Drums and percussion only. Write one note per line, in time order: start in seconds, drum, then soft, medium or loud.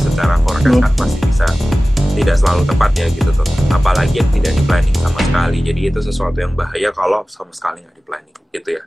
0.11 shaker soft
0.23 kick loud
0.23 shaker medium
0.36 shaker soft
0.48 closed hi-hat loud
0.48 ride medium
0.48 shaker medium
0.61 low conga loud
0.61 shaker soft
0.73 kick loud
0.73 shaker medium
0.85 shaker soft
0.98 closed hi-hat loud
0.98 ride medium
0.98 shaker medium
1.10 shaker soft
1.23 kick loud
1.23 shaker medium
1.35 shaker soft
1.47 closed hi-hat loud
1.47 ride medium
1.47 shaker medium
1.60 shaker soft
1.72 kick loud
1.72 shaker medium
1.85 shaker soft
1.97 closed hi-hat loud
1.97 ride medium
1.97 low conga medium
1.97 shaker medium
2.09 shaker soft
2.22 kick loud
2.22 shaker medium
2.34 shaker soft
2.46 closed hi-hat loud
2.46 ride medium
2.46 shaker medium
2.59 low conga loud
2.59 shaker soft
2.71 kick loud
2.71 shaker medium
2.84 shaker soft
2.96 closed hi-hat loud
2.96 ride medium
2.96 shaker medium
3.08 shaker soft
3.21 kick loud
3.21 shaker medium
3.33 shaker soft
3.46 closed hi-hat loud
3.46 ride medium
3.46 shaker medium
3.58 low conga medium
3.58 shaker soft
3.71 kick loud
3.71 shaker medium
3.83 shaker soft
3.95 closed hi-hat loud
3.95 ride medium
3.95 low conga medium
3.95 shaker medium
4.08 shaker soft
4.20 kick loud
4.20 shaker medium
4.33 shaker soft
4.45 closed hi-hat loud
4.45 ride medium
4.45 shaker medium
4.57 low conga loud
4.57 shaker soft
4.70 kick loud
4.70 shaker medium
4.82 shaker soft
4.95 closed hi-hat loud
4.95 ride medium
4.95 shaker medium
5.07 shaker soft
5.19 snare loud
5.19 clap medium
5.19 floor tom loud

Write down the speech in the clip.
Secara forecast kan pasti bisa tidak selalu tepat ya gitu tuh. Apalagi yang tidak di planning sama sekali. Jadi itu sesuatu yang bahaya kalau sama sekali nggak di planning gitu ya.